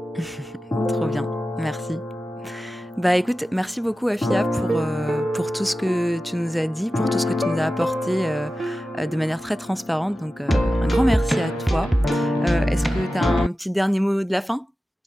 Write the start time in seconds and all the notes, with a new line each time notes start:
Already playing: A#2 A#3 D4 F4 A4
0.71 A#2
0.76 A3
0.81 F4
0.85 C5
4.21 A#2
4.26 A#3 C5
4.31 D4
4.36 F4
4.69 A#4
5.08 A4
5.87 F4
6.94 A#2
6.99 A3
7.03 C4
7.08 F4
7.42 D5
7.81 C5
8.60 F4
10.49 A#1 A#2 A#3, kick, closed hi-hat
10.53 D4 A#4 C5
10.90 A#4, closed hi-hat
11.13 kick
11.29 A4, finger snap, snare, closed hi-hat
11.67 G4, kick, closed hi-hat
11.92 A1, kick
12.04 D3 A#3, closed hi-hat
12.09 D4 F4 A#4
12.47 A1, closed hi-hat
12.85 finger snap, snare, closed hi-hat
13.21 A#1 A#2 A3, closed hi-hat
13.26 C4 F4